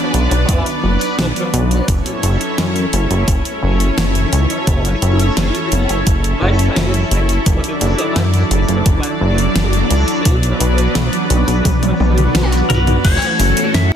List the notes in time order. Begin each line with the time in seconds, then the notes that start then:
Already playing: F#3 B3 D4 B4 D5
0.14 B1, closed hi-hat
0.31 B1, closed hi-hat
0.49 F#1, kick, closed hi-hat
0.66 closed hi-hat
0.83 F#1
1.01 closed hi-hat
1.18 B1, snare, closed hi-hat
1.36 closed hi-hat
1.53 B1, closed hi-hat
1.71 closed hi-hat
1.88 F#1 C#4 E4 A4 C#5, kick, closed hi-hat
2.06 closed hi-hat
2.23 F#1, closed hi-hat
2.41 closed hi-hat
2.58 F#2, snare, closed hi-hat
2.76 closed hi-hat
2.93 F#1, closed hi-hat
3.10 F#1, closed hi-hat
3.28 F#1, kick, closed hi-hat
3.45 closed hi-hat
3.63 F#1
3.80 closed hi-hat
3.97 F#1, snare, closed hi-hat
4.15 closed hi-hat
4.32 C#2, closed hi-hat
4.50 closed hi-hat
4.67 F#1, kick, closed hi-hat
4.85 closed hi-hat
5.02 F#1, closed hi-hat
5.20 closed hi-hat
5.37 F#1, snare, closed hi-hat
5.55 closed hi-hat
5.72 F#1, closed hi-hat
5.89 F#1, closed hi-hat
6.07 F#1, kick, closed hi-hat
6.24 closed hi-hat
6.42 F#1
6.59 closed hi-hat
6.76 F#1, snare, closed hi-hat
6.94 closed hi-hat
7.11 F#1, closed hi-hat
7.29 closed hi-hat
7.46 F#1 F#3 D4 D5, kick, closed hi-hat
7.64 closed hi-hat
7.81 F#1, closed hi-hat
7.99 closed hi-hat
8.16 F#2, snare, closed hi-hat
8.34 closed hi-hat
8.51 F#1, closed hi-hat
8.68 F#1, closed hi-hat
8.86 F#1, kick, closed hi-hat
9.03 closed hi-hat
9.21 F#1
9.38 closed hi-hat
9.56 F#1, snare, closed hi-hat
9.73 closed hi-hat
9.90 C#2, closed hi-hat
10.08 closed hi-hat
10.25 B1 B3 B4, kick, closed hi-hat
10.43 closed hi-hat
10.60 B1, closed hi-hat
10.78 closed hi-hat
10.95 B1, snare, closed hi-hat
11.13 closed hi-hat
11.30 B1, closed hi-hat
11.48 B1, closed hi-hat
11.65 B1, kick, closed hi-hat, high tom, swell
11.83 closed hi-hat, high tom
12.00 B1, high tom
12.18 closed hi-hat, mid tom
12.35 B1, snare, closed hi-hat, mid tom
12.52 closed hi-hat
12.70 B1 B4, closed hi-hat, mid tom
12.87 closed hi-hat, mid tom
13.05 F#1 E3 A3 C#4 F#4 A4 C#5, kick, closed hi-hat, crash, cabasa
13.22 closed hi-hat
13.39 F#1, open hi-hat, cabasa
13.57 closed hi-hat, cabasa
13.74 F#2 E5, snare, closed hi-hat, cabasa